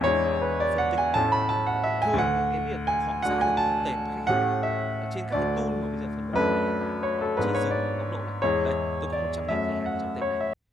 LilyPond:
\new Staff \with { instrumentName = "Grand piano" } { \time 6/8 \key d \lydian \tempo 4. = 57 << { cis''8 b'16 d''16 fis''16 gis''16 a''16 b''16 a''16 fis''16 e''16 gis''16 | fis''4 gis''8 fis''16 gis''16 a''4 | fis''8 e''4 d''8 r4 | b'4 cis''16 a'16 b'16 cis''16 d''4 |
cis''4 d''8 e''8 fis''8 cis''16 e''16 | } \\ { <e, gis d' e'>4. <a, a cis' e'>4. | d,4. <a d' fis'>4. | <a, a cis' g'>4. <d, a d' fis'>4. | <fis, a d' a'>4. <gis, b d' gis'>4. |
<e, gis e' gis'>4. <fis, a cis' fis'>4. | } >> }